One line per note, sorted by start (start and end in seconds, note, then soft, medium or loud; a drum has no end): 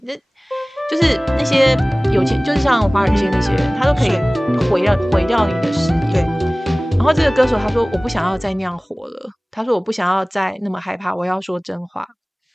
0.50 0.62 C5 medium
0.76 1.03 D5 medium
1.02 1.12 C2 loud
1.02 5.08 D3 medium
1.02 3.05 C4 medium
1.02 1.23 D4 medium
1.02 3.05 E4 medium
1.02 1.21 E4 medium
1.02 1.23 E4 medium
1.02 1.23 C5 medium
1.02 1.80 E5 loud
1.02 kick loud
1.02 closed hi-hat medium
1.27 1.37 C2 loud
1.27 1.46 C4 medium
1.27 2.12 D4 medium
1.27 2.12 E4 medium
1.27 2.12 C5 medium
1.27 closed hi-hat medium
1.40 mid tom medium
1.53 1.62 D4 medium
1.53 snare loud
1.53 closed hi-hat medium
1.66 1.76 C2 medium
1.66 1.85 E4 medium
1.79 1.88 C2 loud
1.79 2.04 G5 loud
1.79 kick medium
1.79 closed hi-hat medium
1.92 2.01 D4 medium
1.92 mid tom medium
2.04 2.14 C2 loud
2.04 2.23 G4 medium
2.04 2.77 G5 loud
2.04 kick medium
2.04 closed hi-hat medium
2.17 2.27 C3 loud
2.30 2.40 C2 loud
2.30 2.49 F#4 medium
2.30 closed hi-hat medium
2.56 2.65 C2 loud
2.56 2.65 G4 medium
2.56 snare loud
2.56 closed hi-hat medium
2.69 2.87 E4 medium
2.81 2.91 A1 medium
2.81 closed hi-hat medium
2.81 mid tom medium
2.94 3.03 G4 medium
3.07 3.17 B1 loud
3.07 7.13 B3 medium
3.07 3.26 D4 medium
3.07 3.28 D4 medium
3.07 3.28 A4 medium
3.07 5.10 A4 medium
3.07 3.28 B4 medium
3.07 3.47 A5 loud
3.07 kick loud
3.07 closed hi-hat medium
3.33 3.42 B1 loud
3.33 3.51 B3 medium
3.33 4.17 D4 medium
3.33 4.17 A4 medium
3.33 4.17 B4 medium
3.33 closed hi-hat medium
3.45 3.55 B1 loud
3.45 3.85 G5 loud
3.45 mid tom medium
3.58 3.68 B1 loud
3.58 3.68 D4 medium
3.58 snare loud
3.58 closed hi-hat medium
3.71 3.90 E4 medium
3.84 3.93 B1 loud
3.84 4.09 F#5 loud
3.84 kick medium
3.84 closed hi-hat medium
3.97 4.06 B1 loud
3.97 4.06 D4 medium
3.97 mid tom medium
4.10 4.28 F#4 medium
4.10 4.37 E5 loud
4.10 closed hi-hat medium
4.22 4.32 B1 loud
4.35 4.54 E4 medium
4.35 4.62 D5 medium
4.35 closed hi-hat medium
4.48 4.58 B2 loud
4.61 4.71 B1 loud
4.61 4.70 F#4 medium
4.61 4.88 C5 medium
4.61 snare loud
4.61 closed hi-hat medium
4.74 4.92 D4 medium
4.86 4.96 B1 medium
4.86 5.12 D5 medium
4.86 kick loud
4.86 closed hi-hat medium
4.86 mid tom medium
4.99 5.09 F#4 medium
5.12 5.22 E2 loud
5.12 7.15 E3 medium
5.12 5.31 E4 medium
5.12 5.33 E4 medium
5.12 9.18 G4 medium
5.12 5.33 G4 medium
5.12 5.33 B4 medium
5.12 5.91 E5 loud
5.12 kick loud
5.12 closed hi-hat medium
5.38 5.47 E2 loud
5.38 5.56 C4 medium
5.38 6.22 E4 medium
5.38 6.22 G4 medium
5.38 6.22 B4 medium
5.38 closed hi-hat medium
5.51 mid tom medium
5.63 5.73 D4 medium
5.63 snare loud
5.63 closed hi-hat medium
5.76 5.86 E2 medium
5.76 5.95 E4 medium
5.89 5.99 E2 loud
5.89 6.14 G5 medium
5.89 kick medium
5.89 closed hi-hat medium
6.02 6.11 D4 medium
6.02 mid tom loud
6.15 6.24 E2 loud
6.15 6.33 G4 medium
6.15 6.88 G5 medium
6.15 kick medium
6.15 closed hi-hat medium
6.28 6.37 E3 medium
6.40 6.50 E2 medium
6.40 6.59 F#4 medium
6.40 closed hi-hat medium
6.66 6.76 E2 loud
6.66 6.75 G4 medium
6.66 snare loud
6.66 closed hi-hat medium
6.79 6.97 E4 medium
6.91 7.01 F#1 loud
6.91 closed hi-hat medium
6.91 mid tom medium
7.04 7.14 G4 medium
7.17 7.27 G1 loud
7.17 9.20 B2 medium
7.17 9.20 A3 medium
7.17 7.36 D4 medium
7.17 7.38 G4 medium
7.17 7.38 A4 medium
7.17 7.38 B4 medium
7.17 7.53 A5 loud
7.17 kick loud
7.17 closed hi-hat medium
7.43 7.53 G1 loud
7.43 7.61 B3 medium
7.43 8.27 G4 medium
7.43 8.27 A4 medium
7.43 8.27 B4 medium
7.43 closed hi-hat medium
7.56 7.65 G1 medium
7.56 7.96 G5 loud
7.68 7.78 G1 medium
7.68 7.78 D4 medium
7.68 snare loud
7.68 closed hi-hat medium
7.68 mid tom medium
7.81 8.00 E4 medium
7.94 8.04 G1 loud
7.94 8.19 F#5 loud
7.94 kick medium
7.94 closed hi-hat medium
8.07 8.17 G1 loud
8.07 8.16 D4 medium
8.07 mid tom medium
8.20 8.38 G4 medium
8.20 8.31 E5 medium
8.20 closed hi-hat medium
8.33 8.42 G1 medium
8.45 8.64 F#4 medium
8.45 8.57 D5 medium
8.45 kick medium
8.45 closed hi-hat medium
8.58 8.68 G2 loud
8.71 8.81 G1 loud
8.71 8.80 G4 medium
8.71 9.07 B4 medium
8.71 snare loud
8.71 closed hi-hat medium
8.84 9.02 D4 medium
8.96 9.06 G1 loud
8.96 kick medium
8.96 closed hi-hat medium
8.96 mid tom medium
9.10 9.19 F#4 medium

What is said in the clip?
那就是那些有钱，就是像华尔街那些人，嗯、他都可以毁掉毁掉你的事业。对。然后这个歌手他说：“我不想要再那样活了。”他说：“我不想要再那么害怕，我要说真话。”